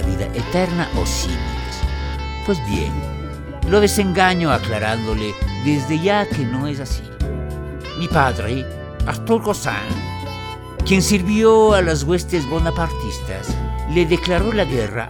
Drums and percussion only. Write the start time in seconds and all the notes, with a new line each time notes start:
0.02 kick, closed hi-hat
0.33 closed hi-hat
0.63 closed hi-hat
0.94 snare, closed hi-hat
1.23 closed hi-hat
1.53 closed hi-hat
1.83 kick, closed hi-hat
2.13 closed hi-hat
2.42 closed hi-hat
2.73 snare, closed hi-hat
3.03 closed hi-hat
3.33 closed hi-hat
3.62 kick, closed hi-hat
3.92 closed hi-hat
4.22 closed hi-hat
4.52 snare, closed hi-hat
4.82 closed hi-hat
5.12 kick, closed hi-hat
5.42 kick, closed hi-hat
5.71 closed hi-hat
6.01 closed hi-hat
6.30 snare, closed hi-hat
6.60 closed hi-hat
6.90 kick, closed hi-hat
7.20 kick, closed hi-hat
7.50 closed hi-hat
7.80 closed hi-hat
8.10 snare, closed hi-hat
8.41 closed hi-hat
8.70 closed hi-hat
9.00 kick, closed hi-hat
9.30 closed hi-hat
9.60 closed hi-hat
9.89 snare, closed hi-hat
10.19 closed hi-hat
10.50 closed hi-hat
10.79 kick, closed hi-hat
11.09 closed hi-hat
11.39 closed hi-hat
11.69 snare, closed hi-hat
12.00 closed hi-hat
12.29 closed hi-hat
12.59 kick, closed hi-hat
12.89 closed hi-hat
13.18 closed hi-hat
13.48 snare, closed hi-hat
13.78 closed hi-hat
14.08 closed hi-hat
14.38 kick, closed hi-hat
14.69 closed hi-hat